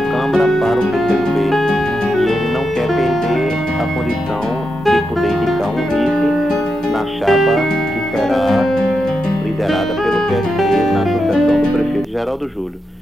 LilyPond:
<<
  \new Staff \with { instrumentName = "Alto saxophone" } { \time 4/4 \key f \phrygian \tempo 4 = 100 aes'8 ges'4 f'4 aes'4 ges'16 a'16~ | a'8. f'8. ees'2 r8 | \key f \minor aes'8 f'8 f'8 ees'16 d'4.~ d'16 r8 | g'8 ees'4 des'16 c'4.~ c'16 r8 |
ees'8 aes'8 g'16 f'16 g'8. f'16 e'16 d'8. r8 | }
  \new Staff \with { instrumentName = "Nylon-string guitar" } { \time 4/4 \key f \phrygian << { <aes des' ges'>8 <aes des' ges'>8. <aes des' ges'>8 <aes des' ges'>16 <aes des'>8. <aes des' ges'>8 <aes des' ges'>8 <ees a c'>16~ | <ees a c'>8 <ees a c'>8. <ees a c'>8 <ees a c'>16 <ees a c'>8. <ees a c'>8 <ees a c'>8. | \key f \minor <ees aes c'>8. <ees aes c'>8 <ees aes c'>8 <bes d' aes'>4 <bes d' aes'>8 <bes d' aes'>8. | <bes des' g'>8. <bes des' g'>8. <bes des' g'>16 r16 <g c' ees'>16 r16 <g c' ees'>8. <g c' ees'>8. |
<f c' ees'>8. <f c' ees'>8 <f c' ees'>8 <f b d'>4 <f b d'>8 <f b d'>8. | } \\ { ees4 bes,4 ees4 bes,4 | f,4 c4 f,4 c4 | f,4 c4 f4 f4 | ees4 bes,4 aes,4 ees4 |
aes,4 aes,4 g,4 d4 | } >> }
>>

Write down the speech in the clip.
Câmara para o PCdoB e ele não quer perder a condição de poder indicar um vice na chapa que será liderada pelo PSB na sucessão do prefeito Geraldo Júlio.